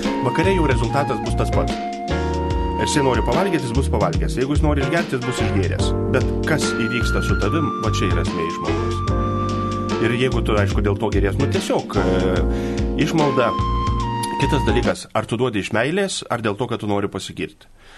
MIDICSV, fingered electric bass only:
0, 0, Header, 1, 2, 480
1, 0, Start_track
1, 0, Key_signature, -2, "minor"
1, 0, Tempo, 821918
1, 1462, Time_signature, 4, 2, 24, 8
1, 8711, End_track
2, 0, Start_track
2, 0, Title_t, "Fingered electric bass"
2, 0, Program_c, 0, 33
2, 260, Note_on_c, 0, 34, 89
2, 387, Note_off_c, 0, 34, 0
2, 424, Note_on_c, 0, 46, 98
2, 622, Note_off_c, 0, 46, 0
2, 752, Note_on_c, 0, 34, 85
2, 874, Note_off_c, 0, 34, 0
2, 902, Note_on_c, 0, 46, 102
2, 975, Note_off_c, 0, 46, 0
2, 1231, Note_on_c, 0, 39, 89
2, 1964, Note_off_c, 0, 39, 0
2, 2193, Note_on_c, 0, 39, 92
2, 2314, Note_off_c, 0, 39, 0
2, 2342, Note_on_c, 0, 51, 95
2, 2541, Note_off_c, 0, 51, 0
2, 2665, Note_on_c, 0, 39, 82
2, 2790, Note_off_c, 0, 39, 0
2, 2818, Note_on_c, 0, 51, 89
2, 2893, Note_off_c, 0, 51, 0
2, 3153, Note_on_c, 0, 30, 105
2, 3352, Note_off_c, 0, 30, 0
2, 3389, Note_on_c, 0, 31, 95
2, 3990, Note_off_c, 0, 31, 0
2, 4099, Note_on_c, 0, 34, 94
2, 4263, Note_on_c, 0, 43, 98
2, 4272, Note_off_c, 0, 34, 0
2, 4461, Note_off_c, 0, 43, 0
2, 4591, Note_on_c, 0, 31, 88
2, 4713, Note_off_c, 0, 31, 0
2, 4739, Note_on_c, 0, 43, 96
2, 4813, Note_off_c, 0, 43, 0
2, 5071, Note_on_c, 0, 30, 87
2, 5271, Note_off_c, 0, 30, 0
2, 5307, Note_on_c, 0, 31, 102
2, 5909, Note_off_c, 0, 31, 0
2, 6027, Note_on_c, 0, 34, 92
2, 6151, Note_off_c, 0, 34, 0
2, 6177, Note_on_c, 0, 43, 102
2, 6378, Note_off_c, 0, 43, 0
2, 6503, Note_on_c, 0, 31, 94
2, 6629, Note_off_c, 0, 31, 0
2, 6657, Note_on_c, 0, 43, 87
2, 6732, Note_off_c, 0, 43, 0
2, 6984, Note_on_c, 0, 34, 101
2, 7721, Note_off_c, 0, 34, 0
2, 7940, Note_on_c, 0, 34, 86
2, 8067, Note_off_c, 0, 34, 0
2, 8107, Note_on_c, 0, 46, 90
2, 8304, Note_off_c, 0, 46, 0
2, 8431, Note_on_c, 0, 34, 81
2, 8553, Note_off_c, 0, 34, 0
2, 8582, Note_on_c, 0, 46, 103
2, 8655, Note_off_c, 0, 46, 0
2, 8711, End_track
0, 0, End_of_file